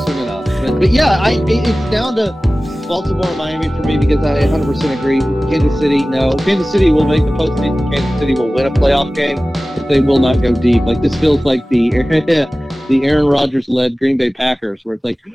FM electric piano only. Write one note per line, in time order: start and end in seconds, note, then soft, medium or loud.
0.00 0.62 E3 medium
0.00 0.63 A3 medium
0.00 0.63 B3 medium
0.00 0.63 D4 medium
0.00 0.64 F#4 medium
0.67 1.21 E3 medium
0.67 1.21 A3 medium
0.67 1.21 B3 medium
0.67 1.21 D4 medium
0.67 1.21 F#4 loud
1.25 2.02 E3 loud
1.25 2.02 A3 medium
1.25 2.02 B3 medium
1.25 2.03 D4 medium
1.25 2.03 F#4 loud
2.43 3.78 E3 medium
2.43 3.79 A3 medium
2.43 3.79 B3 medium
2.43 3.79 D4 medium
2.43 3.80 G4 medium
3.83 4.37 E3 medium
3.83 4.37 A3 medium
3.83 4.37 B3 medium
3.83 4.37 D4 medium
3.83 4.37 G4 loud
4.40 5.55 E3 medium
4.40 5.55 A3 medium
4.40 5.55 B3 medium
4.40 5.56 D4 medium
4.40 5.56 G4 loud
5.58 6.94 F#3 medium
5.58 6.94 A3 medium
5.58 6.95 B3 medium
5.58 6.95 D4 medium
5.58 6.95 A4 medium
6.98 7.52 F#3 medium
6.98 7.52 A3 medium
6.98 7.52 B3 medium
6.98 7.53 D4 medium
6.98 7.53 A4 loud
7.55 8.70 F#3 loud
7.55 8.71 A3 medium
7.55 8.71 B3 medium
7.55 8.71 D4 medium
7.55 8.72 A4 loud
8.74 10.10 E3 medium
8.74 10.10 G3 medium
8.74 10.10 B3 medium
8.74 10.11 D4 medium
8.74 10.11 F#4 medium
10.15 10.68 E3 medium
10.15 10.69 G3 medium
10.15 10.69 B3 medium
10.15 10.69 D4 medium
10.15 10.69 F#4 loud
10.73 11.50 E3 loud
10.73 11.50 G3 medium
10.73 11.50 B3 medium
10.73 11.50 D4 medium
10.73 11.50 F#4 loud
11.90 13.26 E3 medium
11.90 13.26 A3 medium
11.90 13.26 B3 medium
11.90 13.27 D4 medium
11.90 13.27 F#4 medium
13.30 13.35 E3 medium
13.30 13.35 A3 medium
13.30 13.35 B3 medium
13.30 13.35 D4 medium
13.30 13.35 F#4 loud